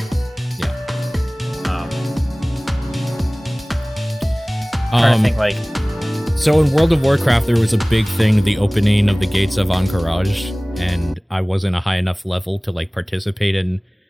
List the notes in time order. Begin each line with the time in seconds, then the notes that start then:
Already playing: F#4 F#5
0.11 B1 B4 A5, kick, closed hi-hat, tambourine
0.25 tambourine
0.37 B2, open hi-hat
0.51 muted fingered electric bass stroke, closed hi-hat, tambourine
0.62 B1 D5, kick, clap, closed hi-hat, tambourine
0.77 tambourine
0.88 B2 D3 F#3 A3 C#4, cross-stick, clap, open hi-hat
1.02 closed hi-hat, tambourine
1.14 B1 A4, kick, cross-stick, closed hi-hat, tambourine
1.28 closed hi-hat, tambourine
1.39 B2 D3 F#3 A3 C#4, open hi-hat
1.52 D3 F#3 A3 C#4, muted fingered electric bass stroke, closed hi-hat, tambourine
1.65 B1, kick, clap, closed hi-hat, tambourine
1.79 closed hi-hat, tambourine
1.91 B2, open hi-hat
2.05 closed hi-hat, tambourine
2.17 B1, kick, closed hi-hat, tambourine
2.30 tambourine
2.42 B2, kick, open hi-hat
2.56 muted fingered electric bass stroke, closed hi-hat, tambourine
2.68 B1, kick, clap, closed hi-hat, tambourine
2.82 tambourine
2.93 B2 D3 F#3 A3 C#4, open hi-hat
3.07 closed hi-hat, tambourine
3.19 B1 D3 F#3 A3 C#4, kick, closed hi-hat, tambourine
3.33 closed hi-hat, tambourine
3.45 B2, open hi-hat
3.59 muted fingered electric bass stroke, closed hi-hat, tambourine
3.71 B1 D5, kick, clap, closed hi-hat, tambourine
3.84 closed hi-hat, tambourine
3.96 A2, open hi-hat
4.10 closed hi-hat, tambourine
4.22 A1 E5, kick, closed hi-hat, tambourine
4.36 tambourine
4.48 A2 F#5, open hi-hat
4.61 muted fingered electric bass stroke, closed hi-hat, tambourine
4.73 A1 G5, kick, clap, closed hi-hat, tambourine
4.86 tambourine
4.98 A2 E3 G3 B3 D4, cross-stick, clap, open hi-hat
5.13 closed hi-hat, tambourine
5.25 A1 D5, kick, cross-stick, closed hi-hat, tambourine
5.38 closed hi-hat, tambourine
5.50 A2 E3 G3 B3 D4, open hi-hat
5.63 E3 G3 B3 D4, muted fingered electric bass stroke, closed hi-hat, tambourine
5.76 A1 A4, kick, clap, closed hi-hat, tambourine
5.89 closed hi-hat, tambourine
6.01 A2, open hi-hat
6.14 closed hi-hat, tambourine
6.26 F#1 A#4, kick, closed hi-hat, tambourine
6.41 tambourine
6.53 F#2, kick, open hi-hat
6.66 muted fingered electric bass stroke, closed hi-hat, tambourine
6.78 F#1 A#4, kick, clap, closed hi-hat, tambourine
6.87 B4
6.92 A#4, tambourine
7.04 F#2 A#3 C#4 E4 F#4, open hi-hat
7.18 B4, closed hi-hat, tambourine
7.29 F#1 A#3 C#4 E4 F#4 A#4, kick, closed hi-hat, tambourine
7.44 closed hi-hat, tambourine
7.56 F#2, open hi-hat
7.68 A#3 C#4 E4 F#4, muted fingered electric bass stroke, closed hi-hat, tambourine
7.81 F#1, kick, clap, closed hi-hat, tambourine
7.94 closed hi-hat, tambourine
8.06 F#2 A#3 C#4 E4 A#4, open hi-hat
8.20 cross-stick, closed hi-hat, tambourine
8.31 B1 A3 B3 C#4 D4 F#4 B4, closed hi-hat, tambourine
8.46 tambourine
8.71 closed hi-hat, tambourine
8.83 closed hi-hat, tambourine
8.97 tambourine
9.09 cross-stick
9.22 closed hi-hat, tambourine
9.35 cross-stick, closed hi-hat, tambourine
9.48 closed hi-hat, tambourine
9.73 cross-stick, closed hi-hat, tambourine
9.86 closed hi-hat, tambourine
9.99 closed hi-hat, tambourine
10.25 closed hi-hat, tambourine
10.37 closed hi-hat, tambourine
10.51 tambourine
10.76 closed hi-hat, tambourine
10.89 closed hi-hat, tambourine
11.01 tambourine